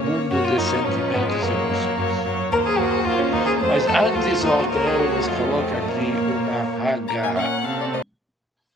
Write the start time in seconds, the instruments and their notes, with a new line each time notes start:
0.03 cello A#2, viola A#3, violin C#5
0.31 cello F#2, viola A#3, violin F#4 C#5
0.44 violin F4
0.58 cello F#2, viola A#3, violin D#4 C#5
0.85 cello G#2, viola F3, violin C#4 B4
1.14 cello G#2, viola F3, violin B3 B4
1.29 violin G#3
1.42 cello F#2, viola F#3, violin A#3 C#5
1.70 cello F#2, viola F#3, violin C#5
1.98 cello F#2, viola F#3, violin C#5
2.25 cello F#2, viola F#3, violin C#5
2.52 cello D#2, viola A#3, violin A#4 C5
2.67 violin G#4
2.78 cello D#2, viola A#3, violin F#4 C5
3.05 cello D#2, viola A#3, violin F4 C5
3.19 violin C#4
3.32 cello D#2, viola A#3, violin D#4 C5
3.46 violin G#4
3.60 cello F2, viola A3, violin C5
3.87 cello F2, viola A3, violin A4 C5
4.02 violin F#4
4.14 cello D#2, viola A3, violin F4 C5
4.43 cello D#2, viola A3, violin D#4 C5
4.59 violin F#4
4.71 cello C#2, viola A#3, violin A#4 C#5
4.87 violin G#4
4.99 violin F#4
5.27 cello F2, viola A3, violin F4 D#5
5.43 violin C#4
5.56 violin C4
5.73 violin A3
5.88 cello A#2, violin A#3 C#5, viola A#3
7.08 cello A#2, viola A#3, violin A#4 A#5
7.23 violin G#5
7.36 viola C#4, violin C#5 F#5
7.64 cello C3, viola C4, violin A4 F5
7.80 violin D5
7.94 viola A3, violin C5 D#5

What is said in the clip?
mundo de sentimentos e emoções. Mas antes o Alter nos coloca aqui uma Haggaha.